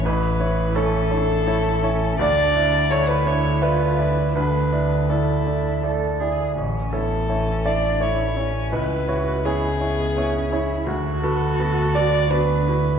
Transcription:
<<
  \new Staff \with { instrumentName = "Violin" } { \time 3/4 \key a \major \tempo 4 = 83 b'4 a'2 | d''4 cis''16 b'16 cis''8 b'4 | b'4 a'4 r4 | r8 a'4 d''8 cis''4 |
b'4 gis'2 | r8 a'4 d''8 b'4 | }
  \new Staff \with { instrumentName = "Upright piano" } { \time 3/4 \key a \major << { b'4 a'2 | d''4 cis''16 b'16 cis''8 b'4 | b'4 a'4 r4 | r8 a'4 d''8 cis''4 |
b'4 gis'2 | r8 a'4 d''8 b'4 | } \\ { a,,8 <e' cis''>8 <a e' cis''>8 <e' cis''>8 <a e' cis''>8 <e' cis''>8 | d,8 <e' d''>8 <a e' d''>8 <d' e'>8 <a d'' e''>8 <e' d''>8 | d,8 <e' d''>8 <a e' d''>8 <e' d''>8 <a e' d''>8 <e' d''>8 | a,,8 <e' cis''>8 <a e' cis''>8 <e' e''>8 <a e'>8 <e' cis''>8 |
cis,8 <e' cis''>8 <b e' cis''>8 <e' cis''>8 <b e' cis''>8 <e' cis''>8 | d,8 <fis' b'>8 <b fis' b'>8 <fis' b'>8 <b fis'>8 <fis' b'>8 | } >> }
  \new Staff \with { instrumentName = "Cello" } { \time 3/4 \key a \major e'4 cis'8 d'8 e'8 cis'8 | d'4 e'4 f'8 e'8 | d'4 e'4 a'8 gis'8 | cis'8 b8 cis'8 d'8 e'8 cis'8 |
e'8 fis'8 e'8 b8 cis'8 e'8 | fis'2 d'8 e'8 | }
  \new Staff \with { instrumentName = "Double bass" } { \clef bass \time 3/4 \key a \major a,,2. | d,2.~ | d,2. | a,,2. |
cis,2. | d,2. | }
>>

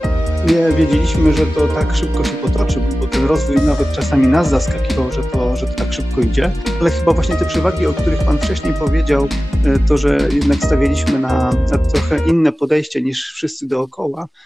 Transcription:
<<
  \new Staff \with { instrumentName = "Grand piano" } { \time 4/4 \key ees \major \tempo 4 = 136 ees''4. c''8 bes'4. bes'8~ | bes'2. bes'8 c''8 | ees''8 d''8 d''8 ees''8 d''8 c''4 bes'8 | d''4. r4. bes'8 c''8~ |
c''8 ees''4. d''8 d''8 ees''8 ees''8~ | ees''2. r4 | ees''4. c''2 bes'8 | }
  \new Staff \with { instrumentName = "Synth keys" } { \time 4/4 \key ees \major <ees' g' bes'>4 r8 <ees' g' bes'>4. r8. <ees' g' c''>16 | <d' f' bes'>8 r16 <d' f' bes'>8. r16 <d' f' bes'>4. r8. | r1 | r1 |
r1 | r1 | <ees' g' bes'>4 r8 <ees' g' bes'>4. r8. <ees' g' c''>16 | }
  \new Staff \with { instrumentName = "String machine" } { \time 4/4 \key ees \major <ees ees' g' bes'>1 | <bes d'>1 | <ees ees' g' bes'>1 | <bes d' f'>1 |
<ees ees' g' bes'>1 | <aes c'>1 | r1 | }
  \new Staff \with { instrumentName = "Analog synth bass" } { \clef bass \time 4/4 \key ees \major ees,8 ees,8. r16 ees,8 ees,8 ees,8 ees,8 ees,8 | bes,,8 bes,,8. r16 bes,,8 bes,,8 bes,,8 bes,,8 bes,,8 | ees,8 ees,8 ees,8 ees,8 ees,8 bes,,8 d,8 aes,,8 | bes,,8 bes,,8 bes,,8 bes,,8 bes,,8 f,,8 aes,,8 d,8 |
ees,8 ees,8 ees,8 ees,8 ees,8 bes,,8 d,8 g,,8 | aes,,8 aes,,8 aes,,8 aes,,8 aes,,8 g,,8 aes,,8 d,8 | ees,8 ees,8. r16 ees,8 ees,8 ees,8 ees,8 ees,8 | }
  \new DrumStaff \with { instrumentName = "Drums" } \drummode { \time 4/4 <hh bd>8 hh16 hh16 <hc hh sn>8 hh16 hh16 <hh bd>8 <hh bd>16 hh16 <hc hh sn>8 hh16 hh16 | <hh bd>8 hh16 hh16 <hc hh sn>8 <hh bd>16 hh16 <hh bd>8 hh16 hh16 <hc hh sn>8 hh16 hh16 | <cymc hh bd>8 hh16 hh16 <hh sn>8 hh16 hh16 <hh bd>8 <hh bd>16 hh16 <hh sn>8 hh16 hh16 | <hh bd>8 hh16 hh16 <hh sn>8 hh16 hh16 <hh bd>8 hh16 hh16 <hh sn>8 hh16 hh16 |
<hh bd>8 hh16 hh16 <hh sn>8 hh16 hh16 <hh bd>8 <hh bd>16 hh16 <hh sn>8 hh16 hh16 | <hh bd>8 hh16 hh16 <hh sn>8 <hh bd>16 hh16 <hh bd>8 hh16 hh16 <hh sn>16 sn16 <hh sn>16 <hh sn>16 | <hh bd>8 hh16 hh16 <hc hh sn>8 hh16 hh16 <hh bd>8 <hh bd>16 hh16 <hc hh sn>8 hh16 hh16 | }
>>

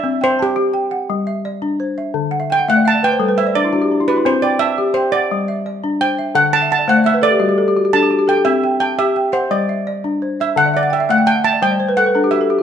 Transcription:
<<
  \new Staff \with { instrumentName = "Steel pan" } { \time 12/8 \key g \major \tempo 4. = 114 e''8 c''8 g'2~ g'8 r2 r8 | r4 g''8 fis''8 a''8 g''4 e''8 d''4. b'8 | c''8 d''8 e''4 c''8 d''4 r4. g''4 | fis''8 a''8 a''8 fis''8 e''8 d''2 a''8 r8 g''8 |
e''4 g''8 e''4 c''8 d''4. r4 e''8 | fis''8 d''8 e''8 fis''8 g''8 a''8 g''4 fis''4 e''4 | }
  \new Staff \with { instrumentName = "Balafon" } { \time 12/8 \key g \major << { e''8 g''8 a''4 g''8 fis''4 e''8 d''4 c''8 e''8~ | e''8 r1 r4. | r8 g''8 a''4 g''8 fis''4 e''8 d''4 c''8 e''8~ | e''8 r1 r4. |
r8 g''8 a''4 g''8 fis''4 e''8 d''4 c''8 e''8~ | e''8 r1 r4. | } \\ { r1. | r8 fis''16 e''16 g''16 fis''16 e''16 d''16 e''16 d''16 b'16 c''16 a'16 b'16 c''16 d''16 d'16 e'16 fis'16 g'16 d'16 e'16 fis'16 e'16~ | e'16 r1 r4. r16 | r8. e''16 fis''16 d''16 c''16 d''16 e''16 b'16 a'16 g'16 fis'16 g'16 a'16 g'16 fis'16 g'16 a'16 g'16 fis'16 g'16 a'16 g'16~ |
g'16 r1 r4. r16 | r16 d''16 e''16 fis''16 g''16 e''16 fis''16 g''16 a''16 fis''16 e''16 d''16 c''16 d''16 c''16 b'16 a'16 b'16 a'16 g'16 fis'16 a'16 g'16 fis'16 | } >> }
  \new Staff \with { instrumentName = "Balafon" } { \time 12/8 \key g \major c'4 r8 g'4 r8 g4 r8 d'4 r8 | d4 r8 a4 r8 g4 r8 d'4 r8 | c'4 r8 g'4 r8 g4 r8 d'4 r8 | d4 r8 a4 r8 g4 r8 d'4 r8 |
c'4 r8 g'4 r8 g4 r8 d'4 r8 | d4 r8 a4 r8 g4 r8 d'4 r8 | }
>>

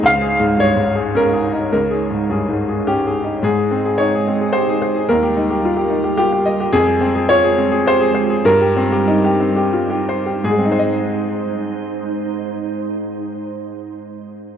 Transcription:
<<
  \new Staff \with { instrumentName = "Grand piano" } { \time 3/4 \key aes \major \tempo 4 = 104 << { f''4 des''4 bes'4 | bes'4 aes'4 g'4 | aes'4 des''4 c''4 | bes'4. r8 g'4 |
aes'4 des''4 c''4 | bes'4. r4. | <aes, aes c' ees' aes' c'' ees''>2.~ | <aes, aes c' ees' aes' c'' ees''>2. | } \\ { \tuplet 3/2 { des,8 aes'8 aes,8 g,8 aes,8 aes'8 des'8 aes'8 ees'8 } | \tuplet 3/2 { des,8 aes'8 aes,8 g,8 aes,8 aes'8 des'8 aes'8 ees'8 } | aes,16 aes'16 c'16 aes'16 ees'16 aes'16 c'16 aes'16 g'16 aes'16 c''16 aes'16 | ees,16 g'16 ees'16 g'16 f'16 g'16 ees'16 g'16 f'16 g'16 ees''16 g'16 |
f,16 aes'16 c'16 aes'16 f'16 aes'16 c'16 aes'16 g'16 aes'16 c''16 aes'16 | g,16 g'16 c'16 g'16 ees'16 g'16 c'16 g'16 f'16 g'16 c''16 g'16 | r2. | r2. | } >> }
  \new Staff \with { instrumentName = "Ambient pad" } { \time 3/4 \key aes \major << { <aes des''>2.~ | <aes des''>2. | <aes ees''>2. | <g bes'>2. |
aes2. | g2. | <aes c''>2.~ | <aes c''>2. | } \\ { ees'2.~ | ees'2. | ees'2. | f'2.~ |
f'2. | ees'2. | ees'2.~ | ees'2. | } >> }
>>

